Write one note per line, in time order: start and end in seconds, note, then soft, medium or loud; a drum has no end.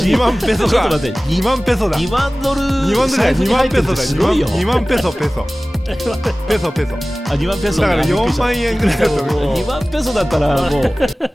0.00 0.13 G1 medium
0.00 0.63 A#3 medium
0.00 0.63 F4 medium
0.00 0.63 A4 loud
0.00 11.13 C5 medium
0.00 0.11 D5 loud
0.00 2.65 F5 medium
0.00 4.69 A5 medium
0.00 11.13 C6 medium
0.00 closed hi-hat medium
0.00 cabasa soft
0.15 0.51 A4 medium
0.15 kick loud
0.15 clap loud
0.15 closed hi-hat medium
0.15 cabasa soft
0.29 cabasa soft
0.40 0.75 G1 medium
0.40 open hi-hat medium
0.40 cabasa medium
0.54 closed hi-hat medium
0.54 cabasa soft
0.65 1.90 A#3 loud
0.65 1.90 F4 medium
0.65 1.90 A4 loud
0.65 1.13 D5 loud
0.65 kick loud
0.65 closed hi-hat medium
0.65 cabasa medium
0.80 cross-stick medium
0.80 cabasa soft
0.91 1.02 G1 loud
0.91 open hi-hat loud
0.91 cabasa loud
1.05 closed hi-hat soft
1.05 cabasa soft
1.16 1.69 C5 medium
1.16 kick loud
1.16 clap loud
1.16 closed hi-hat medium
1.16 cabasa medium
1.31 1.64 G1 loud
1.31 cabasa soft
1.42 open hi-hat medium
1.42 cabasa medium
1.56 closed hi-hat medium
1.56 cabasa soft
1.67 2.02 G1 medium
1.67 2.20 A#4 medium
1.67 kick loud
1.67 closed hi-hat medium
1.67 cabasa medium
1.82 cabasa soft
1.93 2.66 A#3 medium
1.93 2.66 F4 medium
1.93 2.67 A#4 loud
1.93 open hi-hat loud
1.93 cabasa loud
2.07 2.16 G1 medium
2.07 closed hi-hat medium
2.07 cabasa soft
2.18 2.55 D5 medium
2.18 kick loud
2.18 clap loud
2.18 closed hi-hat medium
2.18 cabasa medium
2.32 cabasa soft
2.44 2.79 F1 medium
2.44 open hi-hat medium
2.44 cabasa medium
2.58 closed hi-hat medium
2.58 cabasa soft
2.69 3.93 D#4 loud
2.69 3.94 G4 medium
2.69 3.94 A4 loud
2.69 4.71 G5 medium
2.69 4.71 D#6 medium
2.69 kick loud
2.69 closed hi-hat medium
2.69 cabasa medium
2.83 cross-stick medium
2.83 cabasa soft
2.95 3.06 F1 loud
2.95 open hi-hat loud
2.95 cabasa medium
3.09 closed hi-hat soft
3.09 cabasa soft
3.20 kick loud
3.20 clap loud
3.20 closed hi-hat medium
3.20 cabasa medium
3.33 3.67 F1 loud
3.33 cross-stick medium
3.33 cabasa soft
3.46 open hi-hat medium
3.46 cabasa medium
3.59 closed hi-hat soft
3.59 cabasa soft
3.70 4.06 F1 medium
3.70 kick loud
3.70 closed hi-hat medium
3.70 cabasa medium
3.84 cross-stick medium
3.84 cabasa soft
3.96 4.70 D#4 medium
3.96 4.70 G4 medium
3.96 4.70 C5 loud
3.96 open hi-hat loud
3.96 cabasa medium
4.10 4.19 F1 medium
4.10 closed hi-hat soft
4.10 cabasa soft
4.22 kick loud
4.22 clap loud
4.22 closed hi-hat medium
4.22 cabasa medium
4.35 cabasa soft
4.47 4.82 D2 medium
4.47 open hi-hat loud
4.47 cabasa medium
4.61 closed hi-hat soft
4.61 cabasa soft
4.72 5.97 C4 loud
4.72 5.97 F4 medium
4.72 5.97 A4 loud
4.72 6.74 C5 medium
4.72 5.17 D5 loud
4.72 10.79 F5 medium
4.72 6.74 D6 medium
4.72 kick loud
4.72 closed hi-hat medium
4.72 cabasa medium
4.86 cross-stick medium
4.86 cabasa soft
4.98 5.09 D2 loud
4.98 open hi-hat loud
4.98 cabasa loud
5.11 closed hi-hat soft
5.11 cabasa soft
5.18 5.24 D5 medium
5.23 5.47 C5 medium
5.23 kick loud
5.23 clap loud
5.23 closed hi-hat medium
5.23 cabasa soft
5.37 5.71 D2 loud
5.37 cabasa soft
5.49 6.47 C5 medium
5.49 open hi-hat medium
5.49 cabasa medium
5.62 closed hi-hat soft
5.62 cabasa soft
5.74 6.09 D2 medium
5.74 kick loud
5.74 closed hi-hat medium
5.74 cabasa medium
5.88 cabasa soft
5.99 6.73 C4 medium
5.99 6.73 F4 medium
5.99 6.73 C5 loud
5.99 open hi-hat loud
5.99 cabasa medium
6.14 6.23 D2 medium
6.14 closed hi-hat soft
6.14 cabasa soft
6.25 kick loud
6.25 clap loud
6.25 closed hi-hat medium
6.25 cabasa medium
6.39 cabasa soft
6.51 6.62 C2 medium
6.51 open hi-hat loud
6.51 cabasa medium
6.64 closed hi-hat soft
6.64 cabasa soft
6.76 8.00 A#3 loud
6.76 8.00 F4 medium
6.76 7.23 D5 loud
6.76 11.13 A5 medium
6.76 8.01 A5 loud
6.76 kick loud
6.76 closed hi-hat medium
6.76 cabasa soft
6.90 cross-stick medium
6.90 cabasa soft
7.01 7.13 G1 loud
7.01 open hi-hat loud
7.01 cabasa medium
7.15 closed hi-hat soft
7.15 cabasa soft
7.27 7.79 A#4 medium
7.27 kick loud
7.27 clap loud
7.27 closed hi-hat medium
7.27 cabasa medium
7.41 7.74 G1 loud
7.41 cross-stick medium
7.41 cabasa soft
7.52 open hi-hat medium
7.52 cabasa medium
7.66 closed hi-hat soft
7.66 cabasa soft
7.78 8.12 G1 medium
7.78 7.89 C5 loud
7.78 kick loud
7.78 closed hi-hat medium
7.78 cabasa medium
7.91 cross-stick medium
7.91 cabasa soft
8.03 8.76 A#3 medium
8.03 8.77 F4 medium
8.03 8.77 A#4 loud
8.03 8.50 D5 medium
8.03 open hi-hat loud
8.03 cabasa medium
8.17 8.26 G1 medium
8.17 closed hi-hat soft
8.17 cabasa soft
8.28 kick loud
8.28 clap loud
8.28 closed hi-hat medium
8.28 cabasa soft
8.42 cabasa soft
8.54 8.89 G1 medium
8.54 open hi-hat medium
8.54 cabasa loud
8.67 closed hi-hat soft
8.67 cabasa soft
8.79 10.04 A#3 loud
8.79 10.04 F4 medium
8.79 10.04 A4 loud
8.79 9.27 F5 loud
8.79 kick loud
8.79 closed hi-hat medium
8.79 cabasa medium
8.93 cross-stick medium
8.93 cabasa soft
9.04 9.16 G1 loud
9.04 open hi-hat loud
9.04 cabasa medium
9.19 closed hi-hat soft
9.19 cabasa soft
9.30 9.83 D5 medium
9.30 kick loud
9.30 clap loud
9.30 closed hi-hat medium
9.30 cabasa soft
9.44 9.77 G1 loud
9.44 cabasa soft
9.56 open hi-hat medium
9.56 cabasa medium
9.69 closed hi-hat medium
9.69 cabasa soft
9.81 10.16 G1 medium
9.81 10.07 D#5 loud
9.81 kick loud
9.81 closed hi-hat medium
9.81 cabasa soft
9.94 cabasa soft
10.06 10.80 A#3 medium
10.06 10.80 F4 medium
10.06 10.80 A#4 loud
10.06 10.54 F5 medium
10.06 open hi-hat loud
10.06 cabasa medium
10.20 10.30 G1 medium
10.20 closed hi-hat soft
10.20 cabasa soft
10.32 kick loud
10.32 clap loud
10.32 closed hi-hat medium
10.32 cabasa medium
10.46 cabasa soft
10.57 10.92 F1 medium
10.57 open hi-hat medium
10.57 cabasa medium
10.71 closed hi-hat medium
10.71 cabasa soft
10.82 11.13 D#4 loud
10.82 11.13 G4 medium
10.82 11.13 A4 loud
10.82 11.13 D5 medium
10.82 11.13 G5 medium
10.82 11.13 C6 medium
10.82 kick loud
10.82 closed hi-hat medium
10.82 cabasa soft
10.97 cross-stick medium
10.97 cabasa soft
11.08 11.13 F1 loud
11.08 open hi-hat loud
11.08 cabasa medium